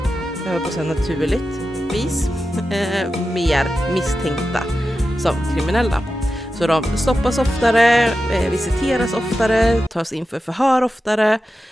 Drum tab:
CC |----------------|----------------|----------------|x---------------|
SH |x-x-x-x-x-xxx-xx|x-x-x-x-x-xxx-x-|x-xxx-x-x-x-x-xx|--x-x-xxx-x-x-x-|
SD |----r-------r---|----r-------r-r-|----r-------r---|----o-------o-o-|
BD |o-----o-o-----o-|------o-o-o-----|o-----o-o-----o-|o-------o-----o-|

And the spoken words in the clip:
jag höll på att säga naturligt vis, eh, mer misstänkta som kriminella. Så de stoppas oftare, eh, visiteras oftare, tas in för förhör oftare.